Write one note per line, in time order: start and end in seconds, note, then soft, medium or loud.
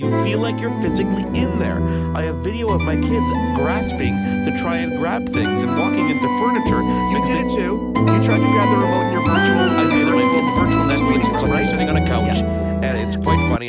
0.00 0.85 A2 soft
0.00 0.10 C4 medium
0.00 0.85 C4 soft
0.00 0.85 F#4 soft
0.00 0.85 A4 soft
0.00 0.41 C5 medium
0.12 0.20 E4 medium
0.33 0.37 D4 soft
0.42 0.52 C4 medium
0.42 1.31 A4 medium
0.66 0.77 B3 soft
0.77 0.88 A3 soft
0.86 1.31 B1 soft
0.86 1.24 G3 medium
0.86 1.30 B3 soft
0.86 1.31 D#4 soft
0.86 1.31 A4 soft
1.22 1.33 F#3 soft
1.31 1.75 E2 soft
1.31 1.80 F#3 soft
1.31 1.75 B3 soft
1.31 1.75 E4 soft
1.31 1.76 G4 soft
1.31 2.43 B4 soft
1.76 2.65 E2 soft
1.76 2.46 E3 soft
1.76 2.65 B3 soft
1.76 2.66 E4 soft
1.76 2.66 G4 soft
2.68 3.97 E2 soft
2.68 2.74 B3 medium
2.68 2.73 B5 medium
2.80 3.03 D4 medium
2.80 2.88 D6 medium
2.92 3.27 B3 soft
3.02 3.08 C4 soft
3.02 3.11 C6 soft
3.12 3.23 B3 medium
3.12 3.36 C4 soft
3.12 3.36 B5 medium
3.34 3.58 A3 medium
3.34 3.71 B3 soft
3.34 3.59 A5 medium
3.58 3.93 G3 medium
3.58 3.93 B4 soft
3.58 3.90 G5 medium
3.80 4.02 B3 soft
3.90 4.02 F#3 soft
3.90 4.00 F#5 medium
4.01 5.30 G2 soft
4.01 5.10 G3 medium
4.01 5.09 G5 medium
4.25 4.60 B3 soft
4.47 4.68 C4 soft
4.68 5.03 B3 soft
4.91 5.25 B4 soft
5.12 5.34 B3 soft
5.33 6.62 G2 medium
5.33 5.44 D4 medium
5.33 5.38 D6 medium
5.44 5.67 F#4 medium
5.44 5.52 F#6 medium
5.56 5.91 B3 soft
5.67 5.80 E4 medium
5.67 5.77 E6 medium
5.77 6.00 C4 soft
5.77 6.02 D4 medium
5.77 5.85 D6 medium
5.99 6.35 B3 soft
5.99 6.24 C4 medium
5.99 6.23 C6 medium
6.22 6.54 B3 medium
6.22 6.57 B4 medium
6.22 6.57 B5 medium
6.45 6.66 B3 soft
6.55 6.59 A3 medium
6.55 6.68 A5 medium
6.66 7.92 B1 medium
6.66 7.72 B3 medium
6.66 7.74 B5 medium
6.88 7.22 B3 soft
7.10 7.31 C4 soft
7.32 7.66 B3 soft
7.53 7.87 B4 medium
7.75 7.96 B3 soft
7.95 9.22 A2 medium
7.95 7.99 C4 medium
7.95 8.00 C6 medium
8.06 8.14 E4 medium
8.06 8.15 E6 medium
8.18 8.52 C4 soft
8.28 8.37 D4 medium
8.28 8.39 D6 medium
8.38 8.59 C4 medium
8.38 8.61 D4 soft
8.38 8.64 C6 loud
8.60 8.84 B3 medium
8.60 8.95 C4 medium
8.60 8.83 B5 medium
8.82 9.17 A3 medium
8.82 9.17 C5 medium
8.82 9.15 A5 medium
9.04 9.26 C4 soft
9.15 9.25 C4 medium
9.15 9.27 C6 medium
9.25 10.52 G2 medium
9.25 9.38 E4 medium
9.25 9.38 E6 loud
9.37 9.58 G4 medium
9.37 9.58 G6 loud
9.48 9.82 B3 medium
9.58 9.63 F#4 medium
9.58 9.70 F#6 medium
9.68 9.91 C4 soft
9.68 9.93 E4 medium
9.68 9.92 E6 loud
9.91 10.26 B3 medium
9.91 10.14 D4 medium
9.91 10.12 D6 medium
10.12 10.46 C4 medium
10.12 10.47 B4 medium
10.12 10.48 C6 loud
10.34 10.56 B3 soft
10.46 10.50 B3 medium
10.46 10.56 B5 medium
10.56 11.42 A1 medium
10.56 10.67 C4 medium
10.56 10.61 C6 medium
10.67 10.88 E4 medium
10.67 10.92 E6 medium
10.78 11.13 A3 soft
10.89 10.99 D4 medium
10.89 11.02 D6 medium
11.00 11.22 B3 soft
11.00 11.22 C4 medium
11.00 11.23 C6 medium
11.22 11.45 A3 soft
11.22 11.27 B3 medium
11.22 11.27 B5 medium
11.34 11.44 A3 medium
11.34 11.38 A5 medium
11.44 11.89 B1 medium
11.44 11.77 G3 medium
11.44 11.78 G5 medium
11.67 11.88 D#4 soft
11.67 11.88 B4 soft
11.78 11.83 F#3 medium
11.78 11.89 F#5 medium
11.90 13.23 E2 medium
11.90 12.37 F#3 medium
11.90 12.37 F#5 medium
12.13 12.50 G3 soft
12.35 13.05 E3 medium
12.35 12.59 A3 soft
12.35 13.04 E5 medium
12.58 12.95 G3 soft
12.81 13.18 G4 soft
13.04 13.27 G3 soft
13.26 13.56 E2 medium
13.26 13.38 B3 medium
13.26 13.37 B5 medium
13.38 13.56 D4 medium
13.38 13.46 D6 medium
13.49 13.56 G3 soft